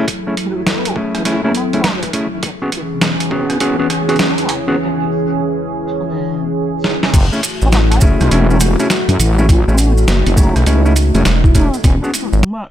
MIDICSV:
0, 0, Header, 1, 6, 480
1, 0, Start_track
1, 0, Tempo, 588235
1, 64, Time_signature, 4, 2, 24, 8
1, 10155, End_track
2, 0, Start_track
2, 0, Title_t, "Analog synth pad"
2, 0, Program_c, 0, 89
2, 0, Note_on_c, 0, 54, 74
2, 0, Note_on_c, 0, 64, 68
2, 0, Note_on_c, 0, 69, 80
2, 1951, Note_off_c, 0, 54, 0
2, 1951, Note_off_c, 0, 64, 0
2, 1951, Note_off_c, 0, 69, 0
2, 1984, Note_on_c, 0, 52, 77
2, 1984, Note_on_c, 0, 61, 70
2, 1986, Note_on_c, 0, 68, 87
2, 5792, Note_off_c, 0, 52, 0
2, 5792, Note_off_c, 0, 61, 0
2, 5792, Note_off_c, 0, 68, 0
2, 5824, Note_on_c, 0, 57, 77
2, 5824, Note_on_c, 0, 64, 72
2, 5825, Note_on_c, 0, 66, 86
2, 7725, Note_off_c, 0, 64, 0
2, 7744, Note_on_c, 0, 63, 72
2, 9631, Note_off_c, 0, 57, 0
2, 9632, Note_off_c, 0, 66, 0
2, 9645, Note_off_c, 0, 63, 0
2, 9663, Note_on_c, 0, 56, 79
2, 9664, Note_on_c, 0, 61, 72
2, 9665, Note_on_c, 0, 64, 86
2, 10155, Note_off_c, 0, 56, 0
2, 10155, Note_off_c, 0, 61, 0
2, 10155, Note_off_c, 0, 64, 0
2, 10155, End_track
3, 0, Start_track
3, 0, Title_t, "Clean electric guitar"
3, 0, Program_c, 1, 27
3, 217, Note_on_c, 1, 57, 73
3, 220, Note_on_c, 1, 61, 68
3, 223, Note_on_c, 1, 68, 83
3, 227, Note_on_c, 1, 64, 68
3, 277, Note_off_c, 1, 61, 0
3, 278, Note_off_c, 1, 57, 0
3, 278, Note_off_c, 1, 64, 0
3, 278, Note_off_c, 1, 68, 0
3, 784, Note_on_c, 1, 57, 73
3, 787, Note_on_c, 1, 61, 67
3, 789, Note_on_c, 1, 68, 82
3, 791, Note_on_c, 1, 64, 67
3, 1004, Note_off_c, 1, 57, 0
3, 1004, Note_off_c, 1, 61, 0
3, 1004, Note_off_c, 1, 64, 0
3, 1004, Note_off_c, 1, 68, 0
3, 1023, Note_on_c, 1, 57, 76
3, 1025, Note_on_c, 1, 61, 70
3, 1029, Note_on_c, 1, 68, 81
3, 1031, Note_on_c, 1, 64, 70
3, 1155, Note_off_c, 1, 57, 0
3, 1155, Note_off_c, 1, 61, 0
3, 1155, Note_off_c, 1, 64, 0
3, 1155, Note_off_c, 1, 68, 0
3, 1175, Note_on_c, 1, 57, 79
3, 1178, Note_on_c, 1, 61, 74
3, 1179, Note_on_c, 1, 68, 89
3, 1181, Note_on_c, 1, 64, 73
3, 1236, Note_off_c, 1, 57, 0
3, 1236, Note_off_c, 1, 64, 0
3, 1237, Note_off_c, 1, 61, 0
3, 1237, Note_off_c, 1, 68, 0
3, 1417, Note_on_c, 1, 57, 74
3, 1417, Note_on_c, 1, 61, 66
3, 1419, Note_on_c, 1, 68, 80
3, 1422, Note_on_c, 1, 64, 67
3, 1477, Note_off_c, 1, 57, 0
3, 1477, Note_off_c, 1, 61, 0
3, 1477, Note_off_c, 1, 64, 0
3, 1477, Note_off_c, 1, 68, 0
3, 1742, Note_on_c, 1, 57, 73
3, 1745, Note_on_c, 1, 61, 68
3, 1749, Note_on_c, 1, 68, 82
3, 1753, Note_on_c, 1, 64, 67
3, 1849, Note_off_c, 1, 57, 0
3, 1849, Note_off_c, 1, 61, 0
3, 1849, Note_off_c, 1, 64, 0
3, 1849, Note_off_c, 1, 68, 0
3, 2136, Note_on_c, 1, 61, 71
3, 2136, Note_on_c, 1, 66, 69
3, 2138, Note_on_c, 1, 68, 85
3, 2139, Note_on_c, 1, 59, 79
3, 2196, Note_off_c, 1, 59, 0
3, 2196, Note_off_c, 1, 66, 0
3, 2196, Note_off_c, 1, 68, 0
3, 2197, Note_off_c, 1, 61, 0
3, 2699, Note_on_c, 1, 61, 81
3, 2702, Note_on_c, 1, 66, 82
3, 2706, Note_on_c, 1, 68, 96
3, 2710, Note_on_c, 1, 59, 90
3, 2922, Note_off_c, 1, 66, 0
3, 2923, Note_off_c, 1, 59, 0
3, 2923, Note_off_c, 1, 61, 0
3, 2923, Note_off_c, 1, 68, 0
3, 2942, Note_on_c, 1, 61, 90
3, 2944, Note_on_c, 1, 66, 91
3, 2946, Note_on_c, 1, 68, 107
3, 2949, Note_on_c, 1, 59, 96
3, 3074, Note_off_c, 1, 59, 0
3, 3074, Note_off_c, 1, 61, 0
3, 3074, Note_off_c, 1, 66, 0
3, 3074, Note_off_c, 1, 68, 0
3, 3093, Note_on_c, 1, 61, 70
3, 3095, Note_on_c, 1, 66, 70
3, 3095, Note_on_c, 1, 68, 85
3, 3097, Note_on_c, 1, 59, 77
3, 3155, Note_off_c, 1, 59, 0
3, 3155, Note_off_c, 1, 61, 0
3, 3155, Note_off_c, 1, 66, 0
3, 3155, Note_off_c, 1, 68, 0
3, 3332, Note_on_c, 1, 61, 85
3, 3336, Note_on_c, 1, 66, 85
3, 3339, Note_on_c, 1, 68, 101
3, 3342, Note_on_c, 1, 59, 93
3, 3395, Note_off_c, 1, 59, 0
3, 3395, Note_off_c, 1, 66, 0
3, 3395, Note_off_c, 1, 68, 0
3, 3396, Note_off_c, 1, 61, 0
3, 3815, Note_on_c, 1, 61, 76
3, 3817, Note_on_c, 1, 66, 79
3, 3819, Note_on_c, 1, 68, 93
3, 3821, Note_on_c, 1, 59, 87
3, 3876, Note_off_c, 1, 59, 0
3, 3876, Note_off_c, 1, 61, 0
3, 3876, Note_off_c, 1, 66, 0
3, 3876, Note_off_c, 1, 68, 0
3, 5976, Note_on_c, 1, 57, 76
3, 5978, Note_on_c, 1, 61, 72
3, 5979, Note_on_c, 1, 68, 86
3, 5983, Note_on_c, 1, 64, 73
3, 6037, Note_off_c, 1, 57, 0
3, 6037, Note_off_c, 1, 61, 0
3, 6037, Note_off_c, 1, 64, 0
3, 6037, Note_off_c, 1, 68, 0
3, 6543, Note_on_c, 1, 57, 89
3, 6546, Note_on_c, 1, 61, 80
3, 6548, Note_on_c, 1, 68, 100
3, 6552, Note_on_c, 1, 64, 83
3, 6764, Note_off_c, 1, 57, 0
3, 6764, Note_off_c, 1, 61, 0
3, 6764, Note_off_c, 1, 64, 0
3, 6764, Note_off_c, 1, 68, 0
3, 6781, Note_on_c, 1, 57, 97
3, 6783, Note_on_c, 1, 61, 90
3, 6787, Note_on_c, 1, 68, 107
3, 6790, Note_on_c, 1, 64, 90
3, 6913, Note_off_c, 1, 61, 0
3, 6913, Note_off_c, 1, 68, 0
3, 6914, Note_off_c, 1, 57, 0
3, 6914, Note_off_c, 1, 64, 0
3, 6936, Note_on_c, 1, 57, 74
3, 6938, Note_on_c, 1, 61, 70
3, 6941, Note_on_c, 1, 68, 84
3, 6943, Note_on_c, 1, 64, 71
3, 6997, Note_off_c, 1, 57, 0
3, 6997, Note_off_c, 1, 61, 0
3, 6997, Note_off_c, 1, 64, 0
3, 6997, Note_off_c, 1, 68, 0
3, 7176, Note_on_c, 1, 57, 92
3, 7178, Note_on_c, 1, 61, 83
3, 7179, Note_on_c, 1, 68, 99
3, 7180, Note_on_c, 1, 64, 85
3, 7236, Note_off_c, 1, 64, 0
3, 7237, Note_off_c, 1, 57, 0
3, 7237, Note_off_c, 1, 61, 0
3, 7237, Note_off_c, 1, 68, 0
3, 7657, Note_on_c, 1, 57, 85
3, 7659, Note_on_c, 1, 61, 77
3, 7661, Note_on_c, 1, 68, 94
3, 7663, Note_on_c, 1, 64, 78
3, 7717, Note_off_c, 1, 57, 0
3, 7717, Note_off_c, 1, 61, 0
3, 7718, Note_off_c, 1, 64, 0
3, 7718, Note_off_c, 1, 68, 0
3, 7898, Note_on_c, 1, 57, 77
3, 7899, Note_on_c, 1, 61, 73
3, 7900, Note_on_c, 1, 68, 87
3, 7901, Note_on_c, 1, 64, 71
3, 7957, Note_off_c, 1, 57, 0
3, 7957, Note_off_c, 1, 61, 0
3, 7957, Note_off_c, 1, 68, 0
3, 7958, Note_off_c, 1, 64, 0
3, 8464, Note_on_c, 1, 57, 75
3, 8465, Note_on_c, 1, 61, 69
3, 8465, Note_on_c, 1, 68, 84
3, 8467, Note_on_c, 1, 64, 70
3, 8683, Note_off_c, 1, 57, 0
3, 8683, Note_off_c, 1, 61, 0
3, 8683, Note_off_c, 1, 68, 0
3, 8684, Note_off_c, 1, 64, 0
3, 8704, Note_on_c, 1, 57, 79
3, 8705, Note_on_c, 1, 61, 73
3, 8707, Note_on_c, 1, 68, 87
3, 8708, Note_on_c, 1, 64, 72
3, 8835, Note_off_c, 1, 57, 0
3, 8835, Note_off_c, 1, 61, 0
3, 8835, Note_off_c, 1, 64, 0
3, 8835, Note_off_c, 1, 68, 0
3, 8853, Note_on_c, 1, 57, 82
3, 8856, Note_on_c, 1, 61, 75
3, 8860, Note_on_c, 1, 68, 91
3, 8863, Note_on_c, 1, 64, 75
3, 8916, Note_off_c, 1, 57, 0
3, 8916, Note_off_c, 1, 61, 0
3, 8916, Note_off_c, 1, 64, 0
3, 8916, Note_off_c, 1, 68, 0
3, 9095, Note_on_c, 1, 57, 74
3, 9097, Note_on_c, 1, 61, 68
3, 9100, Note_on_c, 1, 68, 81
3, 9102, Note_on_c, 1, 64, 68
3, 9156, Note_off_c, 1, 57, 0
3, 9156, Note_off_c, 1, 61, 0
3, 9156, Note_off_c, 1, 64, 0
3, 9157, Note_off_c, 1, 68, 0
3, 9422, Note_on_c, 1, 57, 79
3, 9424, Note_on_c, 1, 61, 69
3, 9428, Note_on_c, 1, 68, 84
3, 9430, Note_on_c, 1, 64, 71
3, 9528, Note_off_c, 1, 61, 0
3, 9529, Note_off_c, 1, 57, 0
3, 9529, Note_off_c, 1, 64, 0
3, 9529, Note_off_c, 1, 68, 0
3, 9813, Note_on_c, 1, 61, 72
3, 9815, Note_on_c, 1, 66, 74
3, 9821, Note_on_c, 1, 68, 90
3, 9825, Note_on_c, 1, 59, 78
3, 9876, Note_off_c, 1, 59, 0
3, 9876, Note_off_c, 1, 61, 0
3, 9876, Note_off_c, 1, 66, 0
3, 9876, Note_off_c, 1, 68, 0
3, 10155, End_track
4, 0, Start_track
4, 0, Title_t, "Analog synth bass"
4, 0, Program_c, 2, 38
4, 6219, Note_on_c, 2, 33, 97
4, 6531, Note_off_c, 2, 33, 0
4, 6544, Note_on_c, 2, 30, 96
4, 6673, Note_off_c, 2, 30, 0
4, 7897, Note_on_c, 2, 33, 95
4, 8210, Note_off_c, 2, 33, 0
4, 8222, Note_on_c, 2, 30, 99
4, 8351, Note_off_c, 2, 30, 0
4, 8704, Note_on_c, 2, 37, 97
4, 9072, Note_off_c, 2, 37, 0
4, 9185, Note_on_c, 2, 28, 96
4, 9553, Note_off_c, 2, 28, 0
4, 10058, Note_on_c, 2, 32, 96
4, 10155, Note_off_c, 2, 32, 0
4, 10155, End_track
5, 0, Start_track
5, 0, Title_t, "Wobble bass"
5, 0, Program_c, 3, 39
5, 5823, Note_on_c, 3, 30, 99
5, 5952, Note_off_c, 3, 30, 0
5, 6696, Note_on_c, 3, 35, 97
5, 6770, Note_off_c, 3, 35, 0
5, 6782, Note_on_c, 3, 28, 100
5, 7151, Note_off_c, 3, 28, 0
5, 7414, Note_on_c, 3, 42, 94
5, 7489, Note_off_c, 3, 42, 0
5, 7502, Note_on_c, 3, 33, 99
5, 7872, Note_off_c, 3, 33, 0
5, 8375, Note_on_c, 3, 30, 100
5, 8592, Note_off_c, 3, 30, 0
5, 8614, Note_on_c, 3, 35, 98
5, 8689, Note_off_c, 3, 35, 0
5, 9094, Note_on_c, 3, 28, 102
5, 9169, Note_off_c, 3, 28, 0
5, 9661, Note_on_c, 3, 28, 99
5, 9791, Note_off_c, 3, 28, 0
5, 10155, End_track
6, 0, Start_track
6, 0, Title_t, "Drums"
6, 63, Note_on_c, 9, 36, 118
6, 65, Note_on_c, 9, 42, 81
6, 144, Note_off_c, 9, 36, 0
6, 146, Note_off_c, 9, 42, 0
6, 304, Note_on_c, 9, 42, 65
6, 386, Note_off_c, 9, 42, 0
6, 543, Note_on_c, 9, 38, 119
6, 543, Note_on_c, 9, 42, 79
6, 625, Note_off_c, 9, 38, 0
6, 625, Note_off_c, 9, 42, 0
6, 697, Note_on_c, 9, 42, 68
6, 778, Note_off_c, 9, 42, 0
6, 782, Note_on_c, 9, 36, 107
6, 863, Note_off_c, 9, 36, 0
6, 936, Note_on_c, 9, 37, 37
6, 936, Note_on_c, 9, 42, 39
6, 1017, Note_off_c, 9, 37, 0
6, 1017, Note_off_c, 9, 42, 0
6, 1022, Note_on_c, 9, 38, 36
6, 1022, Note_on_c, 9, 42, 81
6, 1104, Note_off_c, 9, 38, 0
6, 1104, Note_off_c, 9, 42, 0
6, 1262, Note_on_c, 9, 42, 67
6, 1343, Note_off_c, 9, 42, 0
6, 1414, Note_on_c, 9, 42, 39
6, 1496, Note_off_c, 9, 42, 0
6, 1501, Note_on_c, 9, 38, 120
6, 1501, Note_on_c, 9, 42, 78
6, 1582, Note_off_c, 9, 38, 0
6, 1582, Note_off_c, 9, 42, 0
6, 1654, Note_on_c, 9, 36, 109
6, 1654, Note_on_c, 9, 42, 60
6, 1735, Note_off_c, 9, 42, 0
6, 1736, Note_off_c, 9, 36, 0
6, 1741, Note_on_c, 9, 42, 67
6, 1742, Note_on_c, 9, 36, 64
6, 1823, Note_off_c, 9, 36, 0
6, 1823, Note_off_c, 9, 42, 0
6, 1981, Note_on_c, 9, 42, 80
6, 1982, Note_on_c, 9, 36, 125
6, 2062, Note_off_c, 9, 42, 0
6, 2063, Note_off_c, 9, 36, 0
6, 2221, Note_on_c, 9, 42, 66
6, 2303, Note_off_c, 9, 42, 0
6, 2460, Note_on_c, 9, 38, 125
6, 2460, Note_on_c, 9, 42, 81
6, 2542, Note_off_c, 9, 38, 0
6, 2542, Note_off_c, 9, 42, 0
6, 2614, Note_on_c, 9, 42, 65
6, 2696, Note_off_c, 9, 42, 0
6, 2702, Note_on_c, 9, 36, 111
6, 2783, Note_off_c, 9, 36, 0
6, 2854, Note_on_c, 9, 37, 36
6, 2854, Note_on_c, 9, 42, 39
6, 2936, Note_off_c, 9, 37, 0
6, 2936, Note_off_c, 9, 42, 0
6, 2941, Note_on_c, 9, 42, 79
6, 3022, Note_off_c, 9, 42, 0
6, 3182, Note_on_c, 9, 37, 38
6, 3182, Note_on_c, 9, 42, 68
6, 3264, Note_off_c, 9, 37, 0
6, 3264, Note_off_c, 9, 42, 0
6, 3337, Note_on_c, 9, 42, 36
6, 3343, Note_off_c, 9, 42, 0
6, 3343, Note_on_c, 9, 42, 29
6, 3394, Note_off_c, 9, 42, 0
6, 3394, Note_on_c, 9, 42, 24
6, 3421, Note_off_c, 9, 42, 0
6, 3421, Note_on_c, 9, 38, 125
6, 3421, Note_on_c, 9, 42, 80
6, 3503, Note_off_c, 9, 38, 0
6, 3503, Note_off_c, 9, 42, 0
6, 3503, Note_on_c, 9, 42, 13
6, 3575, Note_off_c, 9, 42, 0
6, 3575, Note_on_c, 9, 42, 61
6, 3656, Note_off_c, 9, 42, 0
6, 3662, Note_on_c, 9, 42, 67
6, 3744, Note_off_c, 9, 42, 0
6, 5583, Note_on_c, 9, 38, 63
6, 5665, Note_off_c, 9, 38, 0
6, 5737, Note_on_c, 9, 38, 74
6, 5818, Note_off_c, 9, 38, 0
6, 5824, Note_on_c, 9, 36, 122
6, 5824, Note_on_c, 9, 42, 87
6, 5824, Note_on_c, 9, 49, 107
6, 5827, Note_on_c, 9, 70, 56
6, 5905, Note_off_c, 9, 36, 0
6, 5905, Note_off_c, 9, 42, 0
6, 5905, Note_off_c, 9, 49, 0
6, 5909, Note_off_c, 9, 70, 0
6, 5979, Note_on_c, 9, 70, 26
6, 6061, Note_off_c, 9, 70, 0
6, 6064, Note_on_c, 9, 42, 72
6, 6068, Note_on_c, 9, 70, 86
6, 6145, Note_off_c, 9, 42, 0
6, 6150, Note_off_c, 9, 70, 0
6, 6214, Note_on_c, 9, 70, 40
6, 6296, Note_off_c, 9, 70, 0
6, 6300, Note_on_c, 9, 70, 49
6, 6304, Note_on_c, 9, 38, 123
6, 6304, Note_on_c, 9, 42, 83
6, 6382, Note_off_c, 9, 70, 0
6, 6386, Note_off_c, 9, 38, 0
6, 6386, Note_off_c, 9, 42, 0
6, 6459, Note_on_c, 9, 42, 69
6, 6459, Note_on_c, 9, 70, 26
6, 6535, Note_off_c, 9, 70, 0
6, 6535, Note_on_c, 9, 70, 86
6, 6541, Note_off_c, 9, 42, 0
6, 6544, Note_on_c, 9, 36, 105
6, 6617, Note_off_c, 9, 70, 0
6, 6625, Note_off_c, 9, 36, 0
6, 6695, Note_on_c, 9, 70, 40
6, 6698, Note_on_c, 9, 37, 41
6, 6698, Note_on_c, 9, 42, 39
6, 6777, Note_off_c, 9, 70, 0
6, 6780, Note_off_c, 9, 37, 0
6, 6780, Note_off_c, 9, 42, 0
6, 6784, Note_on_c, 9, 42, 80
6, 6784, Note_on_c, 9, 70, 49
6, 6866, Note_off_c, 9, 42, 0
6, 6866, Note_off_c, 9, 70, 0
6, 6940, Note_on_c, 9, 70, 24
6, 7019, Note_off_c, 9, 70, 0
6, 7019, Note_on_c, 9, 70, 95
6, 7023, Note_on_c, 9, 37, 41
6, 7023, Note_on_c, 9, 42, 69
6, 7101, Note_off_c, 9, 70, 0
6, 7104, Note_off_c, 9, 37, 0
6, 7104, Note_off_c, 9, 42, 0
6, 7176, Note_on_c, 9, 70, 45
6, 7177, Note_on_c, 9, 42, 39
6, 7258, Note_off_c, 9, 70, 0
6, 7259, Note_off_c, 9, 42, 0
6, 7262, Note_on_c, 9, 38, 120
6, 7262, Note_on_c, 9, 42, 83
6, 7266, Note_on_c, 9, 70, 50
6, 7344, Note_off_c, 9, 38, 0
6, 7344, Note_off_c, 9, 42, 0
6, 7348, Note_off_c, 9, 70, 0
6, 7416, Note_on_c, 9, 42, 63
6, 7417, Note_on_c, 9, 70, 28
6, 7498, Note_off_c, 9, 42, 0
6, 7499, Note_off_c, 9, 70, 0
6, 7504, Note_on_c, 9, 42, 69
6, 7508, Note_on_c, 9, 70, 92
6, 7586, Note_off_c, 9, 42, 0
6, 7589, Note_off_c, 9, 70, 0
6, 7657, Note_on_c, 9, 70, 41
6, 7739, Note_off_c, 9, 70, 0
6, 7744, Note_on_c, 9, 36, 120
6, 7745, Note_on_c, 9, 42, 85
6, 7746, Note_on_c, 9, 70, 57
6, 7825, Note_off_c, 9, 36, 0
6, 7827, Note_off_c, 9, 42, 0
6, 7828, Note_off_c, 9, 70, 0
6, 7903, Note_on_c, 9, 70, 29
6, 7978, Note_off_c, 9, 70, 0
6, 7978, Note_on_c, 9, 70, 96
6, 7985, Note_on_c, 9, 42, 70
6, 8060, Note_off_c, 9, 70, 0
6, 8066, Note_off_c, 9, 42, 0
6, 8139, Note_on_c, 9, 70, 39
6, 8221, Note_off_c, 9, 70, 0
6, 8224, Note_on_c, 9, 38, 126
6, 8224, Note_on_c, 9, 42, 85
6, 8225, Note_on_c, 9, 70, 58
6, 8306, Note_off_c, 9, 38, 0
6, 8306, Note_off_c, 9, 42, 0
6, 8306, Note_off_c, 9, 70, 0
6, 8373, Note_on_c, 9, 70, 26
6, 8376, Note_on_c, 9, 42, 70
6, 8455, Note_off_c, 9, 70, 0
6, 8458, Note_off_c, 9, 42, 0
6, 8463, Note_on_c, 9, 36, 108
6, 8464, Note_on_c, 9, 70, 94
6, 8545, Note_off_c, 9, 36, 0
6, 8546, Note_off_c, 9, 70, 0
6, 8616, Note_on_c, 9, 37, 39
6, 8616, Note_on_c, 9, 42, 40
6, 8618, Note_on_c, 9, 70, 43
6, 8698, Note_off_c, 9, 37, 0
6, 8698, Note_off_c, 9, 42, 0
6, 8700, Note_off_c, 9, 70, 0
6, 8702, Note_on_c, 9, 42, 82
6, 8704, Note_on_c, 9, 70, 57
6, 8784, Note_off_c, 9, 42, 0
6, 8786, Note_off_c, 9, 70, 0
6, 8860, Note_on_c, 9, 70, 26
6, 8941, Note_off_c, 9, 70, 0
6, 8944, Note_on_c, 9, 42, 69
6, 8945, Note_on_c, 9, 70, 90
6, 9026, Note_off_c, 9, 42, 0
6, 9027, Note_off_c, 9, 70, 0
6, 9094, Note_on_c, 9, 70, 40
6, 9097, Note_on_c, 9, 42, 40
6, 9176, Note_off_c, 9, 70, 0
6, 9178, Note_off_c, 9, 42, 0
6, 9182, Note_on_c, 9, 38, 124
6, 9182, Note_on_c, 9, 42, 84
6, 9185, Note_on_c, 9, 70, 54
6, 9264, Note_off_c, 9, 38, 0
6, 9264, Note_off_c, 9, 42, 0
6, 9267, Note_off_c, 9, 70, 0
6, 9336, Note_on_c, 9, 36, 115
6, 9344, Note_on_c, 9, 70, 27
6, 9417, Note_off_c, 9, 36, 0
6, 9422, Note_on_c, 9, 36, 63
6, 9422, Note_on_c, 9, 42, 70
6, 9423, Note_off_c, 9, 70, 0
6, 9423, Note_on_c, 9, 70, 95
6, 9504, Note_off_c, 9, 36, 0
6, 9504, Note_off_c, 9, 42, 0
6, 9504, Note_off_c, 9, 70, 0
6, 9578, Note_on_c, 9, 70, 43
6, 9659, Note_off_c, 9, 70, 0
6, 9662, Note_on_c, 9, 42, 83
6, 9662, Note_on_c, 9, 70, 58
6, 9663, Note_on_c, 9, 36, 124
6, 9743, Note_off_c, 9, 70, 0
6, 9744, Note_off_c, 9, 36, 0
6, 9744, Note_off_c, 9, 42, 0
6, 9824, Note_on_c, 9, 70, 27
6, 9903, Note_on_c, 9, 42, 69
6, 9905, Note_off_c, 9, 70, 0
6, 9909, Note_on_c, 9, 70, 93
6, 9985, Note_off_c, 9, 42, 0
6, 9991, Note_off_c, 9, 70, 0
6, 10060, Note_on_c, 9, 70, 38
6, 10142, Note_off_c, 9, 70, 0
6, 10155, End_track
0, 0, End_of_file